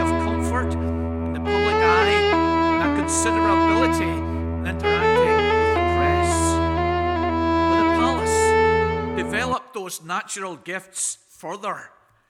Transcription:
Already playing: E2 E4
1.47 G#4
1.72 A4
2.02 G#4
2.33 E4
2.84 E2 D4
3.03 E4
4.84 G#4
5.01 A4
5.16 B4
5.27 A4
5.39 G#4
5.50 A4
5.76 F4
6.32 E4
6.77 F4
7.16 E4
7.23 F4
7.29 E4
7.85 E2
8.18 A4

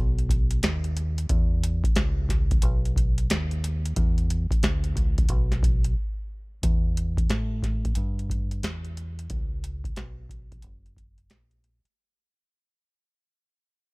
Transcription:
Already playing: B1
0.19 closed hi-hat
0.29 kick, closed hi-hat
0.51 closed hi-hat
0.63 D#2, snare, closed hi-hat
0.84 closed hi-hat
0.97 closed hi-hat
1.18 closed hi-hat
1.29 E2, kick, closed hi-hat
1.64 closed hi-hat
1.84 muted fingered electric bass stroke, kick, closed hi-hat
1.96 C#2, snare, closed hi-hat
2.29 kick, snare, closed hi-hat
2.51 kick, closed hi-hat
2.62 B1, closed hi-hat
2.85 closed hi-hat
2.96 kick, closed hi-hat
3.18 closed hi-hat
3.30 D#2, snare, closed hi-hat
3.51 closed hi-hat
3.64 closed hi-hat
3.86 closed hi-hat
3.96 E2, kick, closed hi-hat
4.18 closed hi-hat
4.30 closed hi-hat
4.51 muted fingered electric bass stroke, kick, closed hi-hat
4.63 D2, snare, closed hi-hat
4.84 closed hi-hat
4.96 C#2, kick, closed hi-hat
5.18 kick, closed hi-hat
5.29 B1, kick, closed hi-hat
5.52 snare, closed hi-hat
5.63 kick, closed hi-hat
5.84 closed hi-hat
6.63 E2, kick, closed hi-hat
6.97 closed hi-hat
7.17 kick, closed hi-hat
7.30 A2, snare, closed hi-hat
7.63 kick, snare, closed hi-hat
7.85 kick, closed hi-hat
7.95 G2, closed hi-hat
8.19 closed hi-hat
8.30 kick, closed hi-hat
8.51 closed hi-hat
8.63 E2, snare, closed hi-hat
8.85 closed hi-hat
8.97 closed hi-hat
9.19 closed hi-hat
9.30 C#2, kick, closed hi-hat
9.64 closed hi-hat
9.84 kick, closed hi-hat
9.96 B1, snare, closed hi-hat
10.29 kick, closed hi-hat
10.52 kick, closed hi-hat
10.62 F#1, closed hi-hat
10.86 closed hi-hat
10.97 kick, closed hi-hat
11.18 closed hi-hat
11.30 A#1, snare, closed hi-hat
11.51 closed hi-hat
11.64 closed hi-hat
11.85 muted fingered electric bass stroke, closed hi-hat

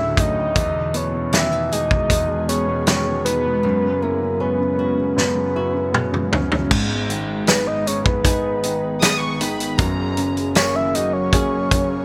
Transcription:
Already playing: D2 A2 D3 F#3 A3 C#4 F#4 E5
0.17 F#3 C#4 D#5, kick, closed hi-hat
0.37 A2
0.55 E2 E3 G#3 B3 G#4, kick, closed hi-hat
0.75 B2
0.94 B3 C#5, closed hi-hat
1.13 B2
1.32 D#3 C#4 E5, snare, closed hi-hat
1.52 B2 D#4
1.71 G#3 G#4 D#5, closed hi-hat
1.90 B2, kick
2.09 E2 B3, kick, closed hi-hat
2.28 B2
2.48 B3 G#4 C#5, closed hi-hat
2.67 B2
2.86 D#3 B3 C#5, snare, closed hi-hat
3.07 B2
3.25 G#3 D#4 B4, closed hi-hat
3.45 B2
3.63 F#2 C#4 F#4
3.84 C#3
4.02 B3 E4 A#4
4.21 C#3
4.40 B3 C#4 B4
4.60 C#3
4.79 C#4 F#4
4.98 C#3
5.16 F#2 B3 B4, snare
5.35 C#3
5.55 E4 F#4
5.74 C#3
5.92 B3, mid tom
6.12 C#3, mid tom
6.32 C#4, floor tom
6.51 C#3, floor tom
6.70 G#1 G#2 D#3 B3 G#4 B4, kick, crash
7.09 D#3 D#4, closed hi-hat
7.47 B3 G#4 B4, snare, closed hi-hat, tambourine
7.67 D#5
7.86 D#4 G#4 C#5, closed hi-hat
8.04 B4, kick
8.24 D#4 G#4, kick, closed hi-hat
8.63 D#3 D#4, closed hi-hat
9.01 B3 G#4 D#6, snare, closed hi-hat, tambourine
9.20 C#6
9.40 D#3 D#4 B5, closed hi-hat
9.60 closed hi-hat
9.78 F#1 F#2 F#3 A#3 C#5 A#5, kick, closed hi-hat
10.17 C#3 C#4, closed hi-hat
10.37 closed hi-hat
10.55 A#3 G#4 C#5, snare, closed hi-hat, tambourine
10.75 E5
10.95 C#4 F#4 D#5, closed hi-hat
11.13 C#5
11.33 C#4 G#4, kick, closed hi-hat
11.71 C#3 C#4, kick, closed hi-hat

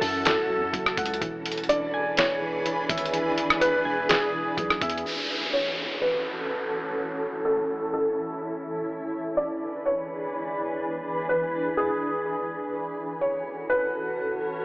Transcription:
Already playing: E3 F#3 C#4 E4 F#4 A4 F#5
0.01 F#2 A5, open hi-hat
0.25 A4, snare, closed hi-hat
0.38 E1
0.50 F#3
0.56 F#2
0.73 F#1 F#3, kick, closed hi-hat
0.86 cross-stick
0.97 C#2 F#5, kick, closed hi-hat
1.06 closed hi-hat
1.14 closed hi-hat
1.21 E1 E3 D4 G#4 B4, kick, closed hi-hat
1.46 closed hi-hat
1.52 closed hi-hat
1.58 closed hi-hat
1.64 closed hi-hat
1.69 D4 D5, closed hi-hat
1.94 G#5
2.17 C#5, snare, closed hi-hat
2.42 E3
2.66 E3, closed hi-hat
2.89 G#1 E5, kick, closed hi-hat
2.98 closed hi-hat
3.06 closed hi-hat
3.13 E3, closed hi-hat
3.38 closed hi-hat
3.50 cross-stick
3.61 D4 B4, closed hi-hat
3.85 E1 G#5
4.09 G#4, snare, closed hi-hat
4.34 E3
4.57 B1 E3, kick, closed hi-hat
4.70 cross-stick
4.81 E2 E5, kick, closed hi-hat
4.90 closed hi-hat
4.98 closed hi-hat
5.06 E3 C#4 F#4 A4, downlifter
5.53 C#5
6.02 B4
6.98 E4
7.45 A4
7.94 A4
8.89 E3 D4 G#4 B4
9.37 D5
9.86 C#5
11.29 B4
11.77 G#4
12.73 E3 C#4 F#4 A4
13.21 C#5
13.70 B4

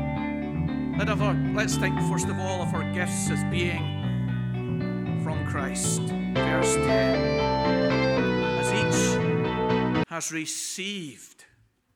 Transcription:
Already playing: D2 C3 C4 D4 G4
0.17 D2 D3
0.42 F#4
0.55 E2
0.68 D2 C4
0.93 E2 E4
1.07 F#4
1.19 D2 C4
1.45 C2 F#4
1.71 D2 A4
1.97 E2 F#4
2.23 G1 G2
2.48 G4
2.62 A1
2.75 G1 D4
3.00 A1 G4
3.26 G1 D4
3.52 F#1 G4
3.77 G1 B4
4.03 B1 B2
4.28 B2
4.54 F#4
4.68 A1
4.81 B1 D4
5.06 A1 F#4
5.32 F#1 D4
5.58 B1 F#4
5.84 A1 A4
5.97 B4
6.10 B1 F#4
6.35 C2 C3 G3 C4 E4 G4 A4 C5
6.61 E4 G4 A4 C5
6.74 D2
6.87 C2 C3 G3 C4 E4 G4 A4 C5 E5
7.13 D2 G3 C4 E4 G4 A4 C5 D5
7.38 C2 E4 G4 A4 C5
7.51 C4 E4 A4
7.64 B1 C4 E4 G4 A4 C5
7.90 C2 E4 G4 A4 C5
8.03 C4 E4 A4
8.15 B1 B2 D#3 F#3 B3 D#4 F#4 A4 B4
8.42 B2 A4
8.67 D#4 F#4 A4 B4
8.81 A1
8.92 B1 B2 D#3 F#3 B3 D#4 F#4 A4 B4
9.18 A1 F#3 B3 D#4 F#4 A4 B4
9.44 B1 D#4 F#4 A4 B4
9.57 F#3 B3 D#4 A4
9.69 B1 B3 D#4 F#4 A4 B4
9.94 A1 D#4 F#4 A4 B4

